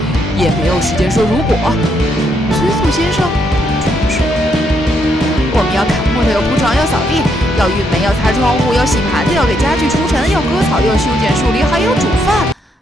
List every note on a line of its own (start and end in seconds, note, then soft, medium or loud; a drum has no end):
0.00 0.12 A1 medium
0.00 0.13 D3 medium
0.00 0.13 F#3 medium
0.00 0.13 A3 medium
0.00 0.14 A3 medium
0.00 0.14 D4 loud
0.13 0.29 G1 medium
0.13 0.63 G2 loud
0.13 0.29 G2 medium
0.13 0.63 D3 loud
0.13 0.30 D3 medium
0.13 0.30 G3 loud
0.13 0.63 G3 loud
0.13 0.64 B3 loud
0.13 0.65 D4 loud
0.13 kick loud
0.13 crash medium
0.31 0.46 G1 medium
0.31 0.46 G2 medium
0.31 0.47 D3 medium
0.39 0.51 G5 loud
0.48 0.63 C2 loud
0.48 0.63 G2 medium
0.48 0.63 D3 medium
0.48 0.62 F5 loud
0.48 snare loud
0.48 crash medium
0.62 0.80 E1 medium
0.62 0.80 E2 medium
0.62 0.80 B2 medium
0.62 1.47 E3 medium
0.62 0.81 E3 loud
0.62 1.48 G3 medium
0.62 1.48 B3 medium
0.62 0.72 D5 medium
0.62 kick loud
0.62 crash loud
0.66 1.49 E4 loud
0.73 0.84 G5 loud
0.81 0.96 E1 loud
0.81 0.97 E2 medium
0.81 0.97 B2 medium
0.81 0.94 F5 loud
0.81 crash medium
0.96 1.13 D2 medium
0.96 1.14 E2 medium
0.96 1.14 B2 medium
0.96 1.05 D5 medium
0.96 kick medium
1.07 1.18 G5 loud
1.15 1.30 E1 loud
1.15 1.31 E2 medium
1.15 1.31 B2 medium
1.15 1.30 F5 loud
1.15 snare loud
1.15 crash medium
1.30 1.47 E1 loud
1.30 1.47 E2 medium
1.30 1.48 B2 medium
1.30 1.39 D5 loud
1.40 1.51 G5 loud
1.47 1.64 A1 loud
1.47 1.98 A2 medium
1.47 1.65 A2 loud
1.47 1.97 E3 loud
1.47 1.66 E3 loud
1.47 1.98 A3 loud
1.47 1.66 A3 loud
1.47 1.99 C4 loud
1.47 2.00 E4 loud
1.47 kick loud
1.47 crash medium
1.51 1.62 F5 loud
1.62 1.80 A1 loud
1.62 1.81 A2 medium
1.62 1.81 E3 medium
1.62 1.72 D5 loud
1.74 2.06 A4 loud
1.82 1.97 E2 loud
1.82 1.98 A2 medium
1.82 1.98 E3 loud
1.82 snare loud
1.82 crash medium
1.98 2.15 D2 medium
1.98 2.82 D3 medium
1.98 2.16 D3 medium
1.98 2.83 A3 medium
1.98 2.16 A3 loud
1.98 2.83 D4 medium
1.98 2.84 F#4 loud
1.98 kick loud
1.98 crash loud
2.02 2.17 D4 loud
2.16 2.31 D2 loud
2.16 2.32 D3 medium
2.16 2.32 A3 medium
2.16 snare medium
2.32 2.48 C2 medium
2.32 2.49 D3 medium
2.32 2.49 A3 medium
2.49 2.65 D2 loud
2.49 2.66 D3 medium
2.49 2.66 A3 medium
2.49 2.82 A4 medium
2.49 2.82 A5 medium
2.49 snare loud
2.67 2.82 D2 medium
2.67 2.82 D3 medium
2.67 2.83 A3 medium
2.67 snare loud
2.82 2.95 G1 loud
2.82 3.01 G2 loud
2.82 3.01 D3 loud
2.82 3.01 G3 loud
2.82 3.00 B3 loud
2.82 2.99 D4 loud
2.82 3.16 B4 loud
2.82 3.16 B5 loud
2.82 kick loud
2.82 crash loud
2.82 crash medium
3.00 3.11 G1 medium
3.00 3.15 G2 medium
3.00 3.16 D3 medium
3.00 3.17 G3 medium
3.00 3.17 B3 medium
3.00 3.17 D4 medium
3.00 crash medium
3.16 3.28 E1 medium
3.16 3.34 G2 loud
3.16 3.34 D3 loud
3.16 3.34 G3 loud
3.16 3.33 B3 loud
3.16 3.32 D4 loud
3.16 3.49 G4 medium
3.16 3.52 G5 loud
3.16 snare loud
3.16 crash medium
3.33 3.45 G1 medium
3.33 3.48 G2 medium
3.33 3.49 D3 medium
3.33 3.50 G3 loud
3.33 3.50 B3 loud
3.33 3.51 D4 loud
3.33 kick medium
3.33 crash medium
3.50 3.62 G1 loud
3.50 3.67 G2 medium
3.50 3.67 D3 medium
3.50 3.66 G3 loud
3.50 3.66 B3 loud
3.50 3.65 D4 loud
3.50 3.84 G4 medium
3.50 3.87 G5 loud
3.50 kick loud
3.50 crash medium
3.66 3.78 D2 medium
3.66 3.82 G2 medium
3.66 3.83 D3 loud
3.66 3.84 G3 loud
3.66 3.84 B3 loud
3.66 3.84 D4 loud
3.66 crash medium
3.83 3.96 G1 loud
3.83 4.01 G2 medium
3.83 4.01 D3 medium
3.83 4.01 G3 medium
3.83 4.00 B3 loud
3.83 3.99 D4 medium
3.83 snare loud
3.83 crash loud
3.87 4.18 E4 medium
3.87 4.21 E5 loud
4.00 4.13 D2 loud
4.00 4.18 G2 medium
4.00 4.17 D3 medium
4.00 4.17 G3 medium
4.00 4.18 B3 medium
4.00 4.17 D4 loud
4.00 kick loud
4.00 crash medium
4.18 4.30 D#2 medium
4.18 4.35 D#3 loud
4.18 4.35 G3 loud
4.18 4.34 A#3 loud
4.18 4.33 D#4 loud
4.18 4.51 D#4 medium
4.18 4.54 D#5 loud
4.18 kick loud
4.18 crash medium
4.34 4.47 D#2 loud
4.34 4.49 D#3 medium
4.34 4.50 G3 medium
4.34 4.51 A#3 medium
4.34 4.51 D#4 loud
4.34 crash medium
4.51 4.64 D#2 medium
4.51 4.68 D#3 loud
4.51 4.68 G3 loud
4.51 4.67 A#3 loud
4.51 4.66 D#4 loud
4.51 5.34 D#4 medium
4.51 snare loud
4.51 crash loud
4.55 5.34 D#5 medium
4.68 4.80 D#2 loud
4.68 4.84 D#3 medium
4.68 4.84 G3 medium
4.68 4.85 A#3 loud
4.68 4.85 D#4 loud
4.68 kick loud
4.68 crash medium
4.85 4.97 D#2 loud
4.85 5.02 D#3 medium
4.85 5.02 G3 loud
4.85 5.01 A#3 loud
4.85 5.00 D#4 loud
4.85 kick loud
4.85 crash loud
5.02 5.14 D#2 medium
5.02 5.18 D#3 medium
5.02 5.18 G3 medium
5.02 5.19 A#3 loud
5.02 5.19 D#4 loud
5.02 crash medium
5.19 5.31 D#2 loud
5.19 5.36 D#3 medium
5.19 5.36 G3 loud
5.19 5.35 A#3 medium
5.19 5.35 D#4 loud
5.19 snare loud
5.19 crash medium
5.36 5.48 C3 loud
5.36 5.52 D#3 medium
5.36 5.53 G3 medium
5.36 5.53 A#3 medium
5.36 5.53 D#4 loud
5.36 kick loud
5.36 crash medium
5.53 5.65 D2 loud
5.53 5.71 D3 loud
5.53 5.71 F#3 loud
5.53 5.70 A3 loud
5.53 5.69 D4 loud
5.53 5.86 F#4 medium
5.53 5.90 F#5 loud
5.53 kick loud
5.53 crash medium
5.70 5.81 D2 medium
5.70 5.86 D3 medium
5.70 5.87 F#3 medium
5.70 5.87 A3 loud
5.70 5.88 D4 loud
5.70 crash medium
5.87 5.98 C2 loud
5.87 6.05 D3 loud
5.87 6.04 F#3 loud
5.87 6.03 A3 loud
5.87 6.03 D4 loud
5.87 6.20 E4 medium
5.87 6.24 E5 medium
5.87 snare loud
5.87 crash medium
6.04 6.16 D2 loud
6.04 6.20 D3 medium
6.04 6.20 F#3 medium
6.04 6.21 A3 loud
6.04 6.21 D4 loud
6.04 kick medium
6.04 crash medium
6.21 6.33 D2 loud
6.21 6.38 D3 medium
6.21 6.38 F#3 loud
6.21 6.37 A3 loud
6.21 6.37 D4 loud
6.21 6.70 D4 medium
6.21 6.70 D5 medium
6.21 kick loud
6.21 crash loud
6.38 6.50 A2 medium
6.38 6.54 D3 medium
6.38 6.54 F#3 loud
6.38 6.55 A3 loud
6.38 6.55 D4 loud
6.38 crash medium
6.55 6.67 D2 loud
6.55 6.71 D3 medium
6.55 6.71 F#3 loud
6.55 6.72 A3 medium
6.55 6.72 D4 loud
6.55 snare loud
6.55 crash loud
6.71 6.84 E1 medium
6.71 7.21 E2 medium
6.71 7.22 B2 loud
6.71 6.89 E3 loud
6.71 6.90 G3 loud
6.71 6.89 B3 loud
6.71 6.87 E4 loud
6.71 6.89 G4 medium
6.71 kick loud
6.71 crash loud
6.75 6.90 G5 medium
6.89 7.00 E1 loud
6.89 7.04 E3 medium
6.89 7.05 G3 loud
6.89 7.06 B3 loud
6.89 7.06 E4 loud
6.89 7.15 G4 medium
6.89 7.18 G5 loud
6.89 crash loud
7.05 7.17 E1 medium
7.05 7.23 E3 medium
7.05 7.23 G3 loud
7.05 7.23 B3 medium
7.05 7.21 E4 loud
7.05 crash medium
7.19 7.39 E4 medium
7.19 7.24 A5 medium
7.23 7.34 E1 loud
7.23 7.72 E2 medium
7.23 7.73 B2 medium
7.23 7.38 E3 medium
7.23 7.39 G3 medium
7.23 7.40 B3 medium
7.23 7.71 B4 medium
7.23 7.72 B5 medium
7.23 snare loud
7.23 crash loud
7.39 7.51 E1 loud
7.39 7.57 E3 medium
7.39 7.57 G3 loud
7.39 7.56 B3 loud
7.39 7.55 E4 loud
7.39 kick medium
7.39 crash medium
7.57 7.68 E1 loud
7.57 7.72 E3 medium
7.57 7.74 G3 medium
7.57 7.73 B3 medium
7.57 7.74 E4 loud
7.57 kick loud
7.57 crash loud
7.73 7.85 E1 medium
7.73 8.08 E2 medium
7.73 8.07 B2 medium
7.73 7.91 E3 medium
7.73 7.91 G3 loud
7.73 7.89 B3 loud
7.73 7.89 E4 loud
7.73 crash medium
7.90 8.02 E1 loud
7.90 8.05 E3 medium
7.90 8.07 G3 medium
7.90 8.06 B3 medium
7.90 8.07 E4 loud
7.90 snare loud
7.90 crash loud
8.06 8.25 F#1 loud
8.06 8.23 E3 medium
8.06 8.23 G3 loud
8.06 8.23 B3 medium
8.06 8.24 E4 loud
8.06 kick loud
8.06 crash medium
8.22 8.35 G1 loud
8.22 8.41 G2 loud
8.22 9.41 G2 medium
8.22 8.41 D3 loud
8.22 9.42 D3 loud
8.22 8.41 G3 loud
8.22 8.39 B3 loud
8.22 8.39 D4 loud
8.22 8.57 G4 medium
8.22 kick loud
8.22 crash medium
8.27 9.40 G3 loud
8.27 8.57 G5 medium
8.40 8.51 G1 medium
8.40 8.55 G2 medium
8.40 8.56 D3 medium
8.40 8.57 G3 medium
8.40 8.57 B3 medium
8.40 8.57 D4 loud
8.40 crash medium
8.56 8.68 E1 medium
8.56 8.74 G2 loud
8.56 8.74 D3 medium
8.56 8.74 G3 loud
8.56 8.73 B3 loud
8.56 8.72 D4 loud
8.56 8.90 A4 medium
8.56 8.90 A5 loud
8.56 snare loud
8.56 crash medium
8.73 8.86 G1 loud
8.73 8.89 G2 medium
8.73 8.90 D3 medium
8.73 8.90 G3 medium
8.73 8.91 B3 loud
8.73 8.91 D4 loud
8.73 kick medium
8.73 crash medium
8.90 9.02 G1 loud
8.90 9.09 G2 medium
8.90 9.08 D3 medium
8.90 9.08 G3 loud
8.90 9.07 B3 loud
8.90 9.06 D4 medium
8.90 9.40 B4 medium
8.90 9.42 B5 loud
8.90 kick loud
8.90 crash medium
9.07 9.19 D2 medium
9.07 9.23 G2 medium
9.07 9.23 D3 medium
9.07 9.24 G3 loud
9.07 9.25 B3 loud
9.07 9.25 D4 loud
9.07 crash medium
9.24 9.36 G1 loud
9.24 9.42 G2 medium
9.24 9.42 D3 medium
9.24 9.41 G3 medium
9.24 9.40 B3 loud
9.24 9.40 D4 medium
9.24 snare loud
9.24 crash medium
9.41 9.53 G1 medium
9.41 9.59 G2 medium
9.41 9.60 G2 medium
9.41 9.57 D3 medium
9.41 9.58 G3 medium
9.41 9.57 G3 medium
9.41 9.58 B3 loud
9.41 9.58 D4 medium
9.41 9.59 B4 medium
9.41 9.60 B5 medium
9.41 kick loud
9.41 crash medium
9.57 9.70 D#2 medium
9.57 9.75 D#3 loud
9.57 10.76 D#3 loud
9.57 9.75 G3 loud
9.57 9.74 A#3 loud
9.57 10.77 A#3 loud
9.57 9.73 D#4 loud
9.57 10.75 D#4 loud
9.57 9.76 A#4 medium
9.57 9.75 A#5 loud
9.57 kick loud
9.57 crash medium
9.75 9.87 D#2 medium
9.75 9.90 D#3 medium
9.75 9.91 G3 medium
9.75 9.91 A#3 medium
9.75 9.92 D#4 loud
9.75 10.08 A#4 medium
9.75 10.08 A#5 medium
9.75 crash medium
9.91 10.04 D#2 loud
9.91 10.09 D#3 loud
9.91 10.08 G3 medium
9.91 10.08 A#3 loud
9.91 10.07 D#4 loud
9.91 snare loud
9.91 crash loud
10.08 10.20 D#2 loud
10.08 10.24 D#3 medium
10.08 10.24 G3 medium
10.08 10.25 A#3 loud
10.08 10.26 D#4 loud
10.08 kick loud
10.08 crash medium
10.25 10.38 D#2 loud
10.25 10.43 D#3 medium
10.25 10.43 G3 medium
10.25 10.42 A#3 loud
10.25 10.41 D#4 loud
10.25 kick loud
10.25 crash loud
10.42 10.54 D#2 medium
10.42 10.58 D#3 loud
10.42 10.59 G3 loud
10.42 10.59 A#3 loud
10.42 10.59 D#4 loud
10.42 crash medium
10.59 10.71 D#2 loud
10.59 10.77 D#3 medium
10.59 10.76 G3 medium
10.59 10.76 A#3 medium
10.59 10.75 D#4 loud
10.59 10.93 G4 medium
10.59 10.95 G5 medium
10.59 snare loud
10.59 crash loud
10.76 10.88 C3 loud
10.76 10.93 D#3 medium
10.76 10.93 G3 medium
10.76 10.93 A#3 loud
10.76 10.94 A#3 medium
10.76 10.93 D#4 loud
10.76 10.93 D#4 medium
10.76 kick medium
10.76 crash medium
10.80 10.93 D#3 medium
10.93 11.05 D2 loud
10.93 12.11 D3 loud
10.93 11.10 D3 loud
10.93 11.10 F#3 loud
10.93 11.09 A3 loud
10.93 12.12 A3 loud
10.93 11.09 D4 loud
10.93 11.26 A4 loud
10.93 11.29 A5 loud
10.93 kick loud
10.93 crash medium
10.97 12.13 D4 loud
11.10 11.22 D2 medium
11.10 11.26 D3 medium
11.10 11.27 F#3 medium
11.10 11.27 A3 loud
11.10 11.28 D4 loud
11.10 crash medium
11.27 11.39 C2 medium
11.27 11.45 D3 medium
11.27 11.44 F#3 loud
11.27 11.44 A3 loud
11.27 11.43 D4 loud
11.27 11.60 F#4 medium
11.27 11.60 F#5 medium
11.27 snare loud
11.27 crash medium
11.44 11.56 D2 medium
11.44 11.60 D3 medium
11.44 11.61 F#3 medium
11.44 11.61 A3 medium
11.44 11.62 D4 loud
11.44 kick medium
11.44 crash medium
11.61 11.73 D2 loud
11.61 11.79 D3 medium
11.61 11.78 F#3 medium
11.61 11.78 A3 loud
11.61 11.94 D4 medium
11.61 11.77 D4 loud
11.61 11.97 D5 loud
11.61 kick loud
11.61 crash medium
11.78 11.89 A2 loud
11.78 11.94 D3 medium
11.78 11.94 F#3 medium
11.78 11.95 A3 loud
11.78 11.95 D4 loud
11.78 crash medium
11.95 12.06 F#2 medium
11.95 12.11 D3 loud
11.95 12.11 F#3 medium
11.95 12.12 A3 loud
11.95 12.12 D4 loud
11.95 12.12 F#4 medium
11.95 12.13 F#5 medium
11.95 snare loud
11.95 crash medium
12.11 12.23 E1 medium
12.11 12.52 E2 loud
12.11 12.52 B2 loud
12.11 12.29 E3 medium
12.11 12.52 E3 loud
12.11 12.29 G3 loud
12.11 12.28 B3 loud
12.11 12.27 E4 loud
12.11 12.29 F#4 medium
12.11 12.29 F#5 medium
12.11 kick loud
12.11 crash medium
12.29 12.40 E1 medium
12.29 12.44 E3 medium
12.29 12.45 G3 medium
12.29 12.45 B3 loud
12.29 12.46 E4 loud
12.29 12.52 G4 medium
12.29 12.52 G5 medium
12.29 crash medium
12.45 12.52 E1 medium
12.45 12.52 E3 medium
12.45 12.52 G3 medium
12.45 12.52 B3 medium
12.45 12.52 E4 medium
12.45 crash medium